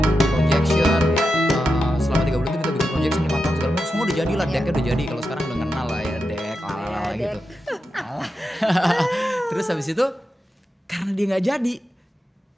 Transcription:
Already playing: G#1
0.04 F#3 F#4 G#4, high bongo, high conga, high timbale
0.20 C#5, high bongo, high conga, high timbale
0.36 D#2 D#3 D#4 D#5, high bongo, high conga
0.52 G3 G4 A#4, high bongo, high conga, high timbale
0.69 G3 G4 A#4 D#5, high conga
0.85 E2 D#5, high bongo, low bongo, high conga, high timbale, low timbale
1.01 G#3 G#4 B4, high bongo, high conga, high timbale
1.17 E5, high bongo, high conga, high timbale
1.33 E3 E4 E5, high bongo, high conga
1.49 G#3 G#4 B4, high bongo, high conga, high timbale
1.66 C#2 E3 E4 E5, high bongo, high timbale
1.81 high bongo, high conga
1.99 G#3 G#4 C#5, high conga
2.14 G#1 E3 E4 E5, high bongo, low bongo, high conga, high timbale
2.31 high bongo, high conga
2.47 D#3 D#4 D#5, high bongo, high conga
2.63 F#3 F#4 G#4, high bongo, high conga, high timbale
2.79 C#5, high bongo, high conga, high timbale
2.95 D#2 D#3 D#4 D#5, high bongo, high conga
3.12 G3 G4 A#4, high bongo, high conga, high timbale
3.29 G3 G4 A#4 D#5, high conga
3.44 E2 D#5, high bongo, low bongo, high conga, high timbale
3.61 G#3 G#4 B4, high bongo, high timbale
3.77 E5, high bongo, high conga, high timbale
3.94 E3 E4 E5, high bongo, high conga
4.10 G#3 G#4 B4, high bongo, high conga, high timbale
4.25 C#2 E3 E4 E5, high bongo, high timbale
4.42 high bongo, high conga
4.58 G#3 G#4 C#5, high conga
4.74 G#1 E3 E4 E5, high bongo, low bongo, low conga, low timbale
4.91 high bongo, low conga, low timbale
5.07 D#3 D#4 D#5, high bongo, high conga
5.23 F#3 F#4 G#4, high bongo, high conga, high timbale
5.40 C#5, high bongo, high conga, high timbale
5.55 D#2 D#3 D#4 D#5, high bongo, high conga
5.72 G3 G4 A#4, high bongo, high conga, high timbale
5.89 G3 G4 A#4 D#5, high conga
6.04 E2 D#5, high bongo, low bongo, high conga, high timbale, low timbale
6.21 G#3 G#4 B4, high bongo, high timbale
6.38 E5, high bongo, high conga, high timbale
6.53 E3 E4 E5, high bongo, high conga
6.69 G#3 G#4 B4, high bongo, high conga, high timbale
6.85 C#2 E3 E4 E5, high bongo, high timbale
7.02 high bongo, high conga
7.19 G#3 G#4 C#5, high conga
7.34 G#1 E3 E4 E5, high bongo, low bongo, high conga, high timbale
7.51 high bongo, high conga
7.66 D#3 D#4 D#5, high bongo, high conga
7.83 F#3 F#4 G#4, high bongo, high conga, high timbale
7.99 C#5, high bongo, high conga, high timbale
8.15 D#2 D#3 D#4 D#5, high bongo, high conga
8.31 G3 G4 A#4, high bongo, high conga, high timbale
8.49 G3 G4 A#4 D#5, high conga
8.64 E2 D#5, high bongo, low bongo, high conga, high timbale
8.80 G#3 G#4 B4, high bongo, high timbale
8.96 E5, high bongo, high conga, high timbale
9.14 E3 E4 E5, high bongo, high conga
9.29 G#3 G#4 B4, high bongo, high conga, high timbale
9.45 C#2 E3 E4 E5, high timbale
9.52 high bongo
9.62 low bongo, high conga
9.73 low bongo
9.78 G#3 G#4 C#5 A#5, high conga
9.84 low bongo
9.94 C#2 E3 E4 E5 G#5, low bongo, high conga, high timbale
10.06 low bongo
10.11 high conga
10.17 low bongo

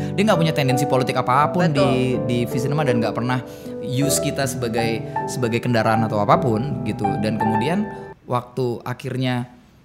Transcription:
Already playing: G2 F#4 B4
0.00 D3
0.33 B3 D5
0.69 D4 F#5
1.41 B2 E5
1.77 D2 B4 D5
2.13 D3 C5
2.51 B3 A4
2.88 D4 B4
3.65 B3
4.02 E2 G4 E5
4.09 D5
4.16 E5
4.41 B2
4.78 D3 G5
5.16 G3 A5
5.94 D3 G5
6.30 B1 G4 E5
6.69 B2
7.04 D3 G5
7.40 G3 A5
7.46 G5
7.55 A5

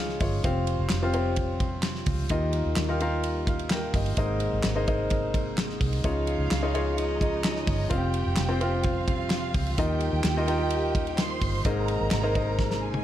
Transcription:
Already playing: C#2 C#3 F3 G#3 D#4 F4 G#4 C#5 D#5 F5
0.09 snare
0.20 G1 F4 C#5, kick, open hi-hat, ride
0.43 F1 C3 G3 C4 F4 G4 C5 F5, kick, hi-hat pedal, ride
0.67 ride
0.79 F1
0.89 F1, snare, clap, ride
1.02 C4 F4 G4 C5 F5
1.13 C4 F4 G4 C5 G5, ride
1.36 kick, ride
1.60 kick, ride
1.82 snare, clap, ride
1.95 snare
2.06 C#2, kick, open hi-hat, ride
2.29 D#2 D#3 A#3 D#4 F4 G4 A#4 D#5, kick, hi-hat pedal, ride
2.53 ride
2.66 D#2
2.76 D#2, snare, clap, ride
2.89 D#4 F4 G4 A#4 F5
3.00 D#4 F4 G4 A#4 F5, ride
3.24 ride
3.47 F5, kick, ride
3.59 ride
3.70 A#4 G5, snare, clap, ride
3.94 G1 G4 D#5, kick, open hi-hat, ride
4.06 ride
4.17 G#1 G#2 C3 G#3 D#4 G#4 A#4 C5 D#5, kick, hi-hat pedal, ride
4.40 ride
4.53 G#1
4.63 G#1, snare, clap, ride
4.76 D#4 G#4 A#4 C5 D#5
4.87 D#4 G#4 A#4 C5 D#5, kick, ride
5.10 kick, ride
5.34 kick, ride
5.57 snare, clap, ride
5.70 snare
5.81 C2, kick, open hi-hat, ride
5.93 ride
6.04 C#2 C#3 F3 D#4 F4 G#4 C#5 D#5 F5, kick, hi-hat pedal, ride
6.27 ride
6.39 C#2
6.51 C#2, snare, clap, ride
6.62 D#4 F4 G#4 C#5 D#5
6.74 D#4 F4 G#4 C#5 D#5, ride
6.98 D#4 D#5, ride
7.21 kick, ride
7.44 snare, clap, ride
7.56 snare
7.67 G1, kick, open hi-hat, ride
7.89 F1 C3 G3 C4 F4 G4 C5 F5 G5, kick, hi-hat pedal, ride
8.14 ride
8.26 F1
8.36 F1, snare, clap, ride
8.48 C4 F4 G4 C5 G5
8.61 C4 F4 G4 C5 F5, ride
8.83 F4 F5, kick, ride
9.08 kick, ride
9.30 snare, clap, ride
9.54 C#2, kick, open hi-hat, ride
9.66 ride
9.78 D#2 D#3 G3 A#3 D#4 F4 G4 A#4 D#5 G5, kick, hi-hat pedal, ride
10.00 ride
10.13 D#2
10.24 D#2, snare, clap, ride
10.37 D#4 F4 G4 A#4 D#5
10.47 D#4 F4 G4 A#4 D#5, ride
10.70 ride
10.95 kick, ride
11.07 ride
11.18 C5 C6, snare, clap, ride
11.42 G1, kick, open hi-hat, ride
11.65 G#1 G#2 C3 G#3 D#4 G#4 A#4 C5 D#5 A#5, kick, hi-hat pedal, ride
11.88 ride
12.01 G#1
12.11 G#1, snare, clap, ride
12.23 D#4 G#4 A#4 C5 D#5
12.35 D#4 G#4 A#4 C5 D#5, kick, ride
12.59 kick, snare
12.71 snare
12.82 G#4 G#5
12.94 high tom

